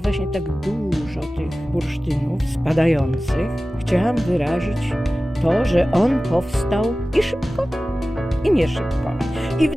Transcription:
<<
  \new Staff \with { instrumentName = "Grand piano" } { \time 11/8 \key b \minor \tempo 4 = 102 << { r1 r4. | r1 r4. | r1 r8 g''8 e''8 | } \\ { r1 r4. | <b e' a' d''>8. r16 <b e' a' d''>8. r16 <b e' a' d''>8 r16 <b e' a' d''>8. r16 <b e' a' d''>8. r16 <b e' a' d''>8 r16 | <b e' a' cis''>8. r16 <b e' a' cis''>8. r16 <b e' a' cis''>8 r16 <b e' a' cis''>8. r16 <b e' a' cis''>8. r16 <b e' a' cis''>8 r16 | } >> }
  \new Staff \with { instrumentName = "Tine electric piano" } { \time 11/8 \key b \minor g'4 d'4 e'8 d'4 d'8 cis'8 e'8 g'8 | fis'4 d'4 e'8 d'4 d'8 cis'8 d'8 fis'8 | g'4 e'4 fis'8 e'4 e'8 d'8 e'8 g'8 | }
  \new Staff \with { instrumentName = "Picked electric bass" } { \clef bass \time 11/8 \key b \minor b,,8 r16 d,8 r16 b,,8 r16 d,8 b,,16 b,,8 b,,8. b,,8. b,,16 r16 | b,,8 r16 a,,8 r16 b,,8 r16 a,,8 b,,8. b,,8. b,,8. b,,16 r16 | b,,8 r16 g,,8 r16 b,,8 r16 g,,8 b,,8. b,,8. b,,8. b,,16 r16 | }
  \new DrumStaff \with { instrumentName = "Drums" } \drummode { \time 11/8 <hh bd>8 hh8 <hh sn>8 <hh sn>8 hh8 hh8 hh8 hh8 <hh bd>8 sn8 toml16 tomfh16 | <hh bd>8 hh8 hh8 <hh sn>8 hh8 <hh sn>8 <hh bd>8 hh8 <hh bd sn>8 <hh sn>8 <hh sn>8 | <hh bd>8 hh8 <hh sn>8 <hh sn>8 hh8 hh8 <hh bd>8 hh8 <hh bd sn>8 <hh sn>8 hh8 | }
>>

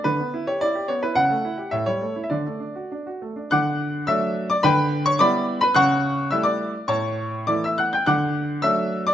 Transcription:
<<
  \new Staff \with { instrumentName = "Grand piano" } { \time 2/4 \key d \major \tempo 4 = 107 b'8. cis''16 d''8 cis''16 b'16 | fis''4 e''16 cis''8~ cis''32 e''32 | d''4 r4 | <fis'' d''' fis'''>4 <e'' e'''>8. <d'' d'''>16 |
<b' g'' b''>8. <cis'' cis'''>16 <d'' b'' d'''>8. <b' b''>16 | <fis'' cis''' fis'''>4 <e'' e'''>16 <d'' d'''>8. | <cis'' a'' cis'''>4 <d'' d'''>16 <e'' e'''>16 <fis'' fis'''>16 <g'' g'''>16 | <fis'' d''' fis'''>4 <e'' e'''>8. <d'' d'''>16 | }
  \new Staff \with { instrumentName = "Grand piano" } { \time 2/4 \key d \major d16 b16 e'16 g'16 e'16 g'16 b16 e'16 | cis16 a16 e'16 g'16 a,16 g16 a16 e'16 | d16 a16 d'16 fis'16 d'16 fis'16 a16 d'16 | d4 <fis a d'>4 |
d4 <g b e'>4 | cis4 <g a e'>4 | a,4 <e a e'>4 | d4 <fis a d'>4 | }
>>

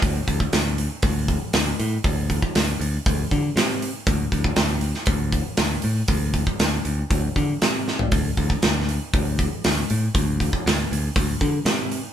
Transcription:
<<
  \new Staff \with { instrumentName = "Picked electric bass" } { \clef bass \time 4/4 \key c \mixolydian \tempo 4 = 119 d,8 d,8 d,4 d,4 d,8 a,8 | d,4 d,8 d,8 d,8 d8 c4 | d,8 d,8 d,4 d,4 d,8 a,8 | d,4 d,8 d,8 d,8 d8 c4 |
d,8 d,8 d,4 d,4 d,8 a,8 | d,4 d,8 d,8 d,8 d8 c4 | }
  \new DrumStaff \with { instrumentName = "Drums" } \drummode { \time 4/4 <hho bd>8 <hho bd>16 bd16 <hho sn>8 hho8 <hho bd>8 <hho bd>8 <hho sn>8 hho8 | <hho bd>8 <hho bd>16 bd16 <hho sn>8 hho8 <hho bd>8 <hho bd>8 <hho sn>8 hho8 | <hho bd>8 <hho bd>16 bd16 <hho sn>8 hho16 sn16 <hho bd>8 <hho bd>8 <hho sn>8 hho8 | <hho bd>8 <hho bd>16 bd16 <hho sn>8 hho8 <hho bd>8 <hho bd>8 <hho sn>8 sn16 tomfh16 |
<hho bd>8 <hho bd>16 bd16 <hho sn>8 hho8 <hho bd>8 <hho bd>8 <hho sn>8 hho8 | <hho bd>8 <hho bd>16 bd16 <hho sn>8 hho8 <hho bd>8 <hho bd>8 <hho sn>8 hho8 | }
>>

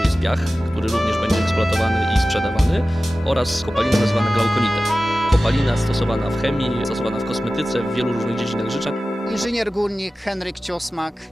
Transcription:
<<
  \new Staff \with { instrumentName = "Harmonica" } { \time 12/8 \key a \minor \tempo 4. = 42 r4 d''8 e''8 g''4 r4 r16 d''8 gis'8. e'8 | r1. | }
  \new Staff \with { instrumentName = "Tonewheel organ" } { \time 12/8 \key a \minor <gis cis' f' bes'>8 <g c' e' a'>2~ <g c' e' a'>8 <gis d' e' b'>2. | <g c' e' a'>1. | }
  \new Staff \with { instrumentName = "Fingered electric bass" } { \clef bass \time 12/8 \key a \minor e,4. f,4. e,4. gis,4. | a,,1. | }
  \new DrumStaff \with { instrumentName = "Drums" } \drummode { \time 12/8 <hh bd>8 hh8 hh8 <hh sn>8 hh8 <hh bd>8 <hh bd>8 hh8 hh8 <hh sn>8 hh8 hh8 | <cymc bd>4. r4. r4. r4. | }
>>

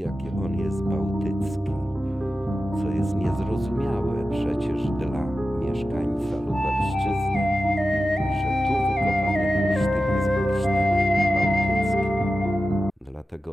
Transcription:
<<
  \new Staff \with { instrumentName = "Flute" } { \time 4/4 \key c \minor \tempo 4 = 75 r1 | r1 | a''8 g''8 f''8 ees''8 g''4 f''8 ees''8 | c''4 f''2~ f''8 r8 | }
  \new Staff \with { instrumentName = "Grand piano" } { \clef bass \time 4/4 \key c \minor \tuplet 3/2 { c,8 g,8 g'8 g,8 ees'8 g,8 c,8 c'8 g'8 g,8 ees'8 g,8 } | \tuplet 3/2 { c,8 bes,8 aes'8 bes,8 d'8 bes,8 c,8 c'8 aes'8 bes,8 d'8 bes,8 } | \tuplet 3/2 { c,8 g,8 g'8 g,8 ees'8 g,8 c,8 c'8 g'8 g,8 ees'8 g,8 } | \tuplet 3/2 { c,8 g,8 g'8 g,8 f'8 g,8 c,8 a8 g'8 g,8 f'8 g,8 } | }
>>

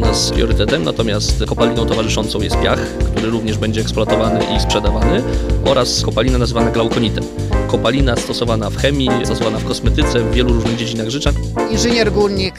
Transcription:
<<
  \new Staff \with { instrumentName = "Reed electric piano" } { \time 4/4 \key bes \major \tempo 4 = 96 << { r1 | r2 r8 ees''16 f''16 a''16 g''16 bes''8 | r1 | r1 |
r1 | } \\ { <bes d' f' a' c''>4. r4 <bes d' f' a' d''>4 r8 | <bes ees' f' g' c''>4. r4 <bes ees' f' g' c''>4 r8 | <bes d' f' a' c''>4. r4 <bes d' f' a' d''>4 r8 | <aes c' ees' g' c''>4. r4 <aes c' ees' g' c''>4 r8 |
<bes d' f' a' c''>4. r4 <bes d' f' a' c''>4 r8 | } >> }
  \new Staff \with { instrumentName = "Fingered electric bass" } { \clef bass \time 4/4 \key bes \major bes,,8 r16 g,,16 r8 a,,8 c,8 r16 c,16 r16 bes,,16 r16 e,,16 | f,,8 r16 f,,16 r8 g,,8 bes,,8 r16 bes,,16 r16 a,,16 r16 a,,16 | bes,,8 r16 g,,16 r8 a,,8 c,8 c,16 r8 bes,,16 r16 g,,16 | aes,,8 r16 g,,16 r8 aes,,8 c,8 r16 c,16 r16 bes,,16 r16 a,,16 |
bes,,8 r16 g,,16 r4 a,,8 r16 c,16 r16 c,16 r16 e,,16 | }
  \new DrumStaff \with { instrumentName = "Drums" } \drummode { \time 4/4 <hh bd>16 hh16 <hh bd>16 <hh bd>16 sn16 hh16 hh16 hh16 <hh bd>16 hh16 hh16 hh16 sn16 hh16 hh16 hh16 | <hh bd>16 hh16 hh16 <hh bd>16 sn16 hh16 hh16 hh16 hh16 hh16 hh16 hh16 sn16 <hh bd sn>16 hh16 <hh bd>16 | <hh bd>16 hh16 <hh bd>16 <hh bd>16 sn16 hh16 hh16 hh16 <hh bd>16 hh16 hh16 hh16 sn16 hh16 hh16 hh16 | <hh bd>16 hh16 hh16 <hh bd>16 sn16 hh16 hh16 hh16 hh16 hh16 hh16 hh16 sn16 <hh sn>16 hh16 <hh bd>16 |
<hh bd>16 hh16 <hh bd>16 <hh bd>16 sn16 hh16 hh16 hh16 <hh bd>16 hh16 hh16 hh16 sn16 hh16 hh16 hh16 | }
>>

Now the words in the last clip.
nas priorytetem, natomiast kopaliną towarzyszącą jest piach, który również będzie eksploatowany i sprzedawany oraz kopalina nazywana glaukonitem. Kopalina stosowana w chemii, stosowana w kosmetyce, w wielu różnych dziedzinach życia. Inżynier górnik